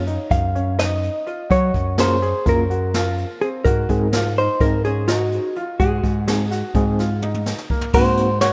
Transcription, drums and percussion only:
0.07 closed hi-hat
0.31 kick, closed hi-hat
0.55 closed hi-hat
0.79 snare, closed hi-hat
1.03 closed hi-hat
1.27 closed hi-hat
1.51 kick, closed hi-hat
1.74 kick, closed hi-hat
1.98 snare, closed hi-hat
2.23 closed hi-hat
2.46 kick, snare, closed hi-hat
2.71 closed hi-hat
2.94 snare, closed hi-hat
3.18 closed hi-hat
3.42 closed hi-hat
3.65 kick, closed hi-hat
3.89 kick, closed hi-hat
4.13 snare, closed hi-hat
4.37 closed hi-hat
4.61 kick, closed hi-hat
4.85 closed hi-hat
5.08 snare, closed hi-hat
5.32 closed hi-hat
5.56 closed hi-hat
5.80 kick, closed hi-hat
6.04 kick, closed hi-hat
6.28 snare, closed hi-hat
6.51 snare, closed hi-hat
6.75 kick, closed hi-hat
6.99 snare, closed hi-hat
7.22 high tom
7.34 high tom
7.46 snare
7.58 snare
7.70 kick
7.81 floor tom
7.93 kick, crash
8.17 closed hi-hat
8.41 snare, closed hi-hat

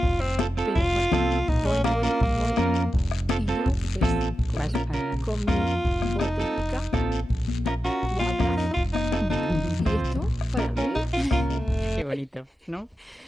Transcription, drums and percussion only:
0.03 bombo low, high conga, long guiro
0.39 bombo rim, high conga, short guiro
0.57 short guiro
0.75 bombo low, long guiro
0.94 high conga
1.12 bombo rim, high conga, low conga, short guiro
1.31 short guiro
1.48 bombo low, high conga, long guiro
1.84 bombo rim, high conga, short guiro
2.03 short guiro
2.20 bombo low, long guiro
2.39 high conga
2.56 bombo rim, high conga, short guiro
2.74 short guiro
2.93 bombo low, high conga, long guiro
3.11 bombo rim
3.29 bombo rim, high conga, short guiro
3.47 short guiro
3.66 bombo low, long guiro
3.84 high conga
4.01 bombo low, bombo rim, high conga, low conga, short guiro
4.21 short guiro
4.38 bombo low, high conga, long guiro
4.57 bombo rim
4.75 bombo rim, high conga, short guiro
4.93 short guiro
5.12 high conga, long guiro
5.48 bombo low, bombo rim, high conga, short guiro
5.67 short guiro
5.85 bombo low, high conga, long guiro
6.02 bombo rim, high conga
6.20 bombo rim, high conga, short guiro
6.40 short guiro
6.57 high conga, long guiro
6.93 bombo low, bombo rim, high conga, short guiro
7.12 short guiro
7.29 bombo low, high conga, long guiro
7.48 high conga
7.66 bombo rim, high conga, short guiro
7.85 short guiro
8.03 high conga, long guiro
8.21 high conga
8.40 bombo low, bombo rim, high conga, short guiro
8.59 short guiro
8.76 bombo low, high conga, long guiro
8.95 bombo rim, high conga
9.12 bombo rim, high conga, short guiro
9.30 high conga, short guiro
9.43 high conga
9.50 long guiro
9.55 low conga
9.79 low conga
9.86 bombo low, bombo rim, short guiro
10.04 short guiro
10.15 low conga
10.22 bombo low, high conga, long guiro
10.41 bombo rim
10.57 bombo rim, high conga, short guiro
10.77 short guiro
10.94 high conga, long guiro
11.31 bombo low, bombo rim, high conga, short guiro
11.50 short guiro
11.68 bombo low, high conga, long guiro

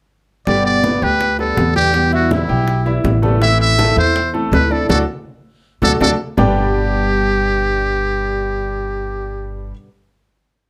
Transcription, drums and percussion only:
0.47 high bongo, high conga
0.66 high conga
0.84 high bongo, high conga
1.02 high bongo, high conga
1.21 high bongo, high conga
1.39 high bongo, high conga
1.57 high bongo, low bongo, high conga
1.76 high bongo, high conga
1.94 high bongo, high conga
2.13 high bongo, high conga
2.31 high bongo, high conga
2.50 high conga
2.68 high bongo, high conga
2.86 high bongo, high conga
3.05 high bongo, low bongo, high conga
3.23 high bongo, high conga
3.42 high bongo, high conga
3.79 high bongo, high conga
3.97 high bongo, high conga
4.16 high bongo, high conga
4.35 high bongo, high conga
4.53 high bongo, low bongo, high conga
4.71 high bongo
4.89 low bongo, high conga
5.82 low bongo, high conga
6.00 low bongo, high conga
6.38 low bongo, low conga

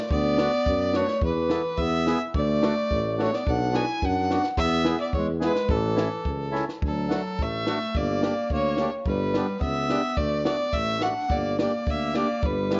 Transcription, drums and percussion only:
0.11 kick
0.38 snare
0.66 kick
0.93 snare
1.08 snare
1.21 kick
1.50 snare
1.78 kick
2.07 snare
2.34 kick
2.63 snare
2.91 kick
3.19 snare
3.34 snare
3.47 kick
3.75 snare
4.02 kick
4.30 snare
4.44 snare
4.57 kick
4.85 snare
5.13 kick
5.42 snare
5.56 snare
5.69 kick
5.98 snare
6.25 kick
6.55 snare
6.69 snare
6.82 kick
7.11 snare
7.39 kick
7.67 snare
7.81 snare
7.95 kick
8.23 snare
8.50 kick
8.77 snare
9.06 kick
9.34 snare
9.61 kick
9.89 snare
10.17 kick
10.45 snare
10.73 kick
11.01 snare
11.30 kick
11.59 snare
11.87 kick
12.14 snare
12.43 kick
12.71 snare

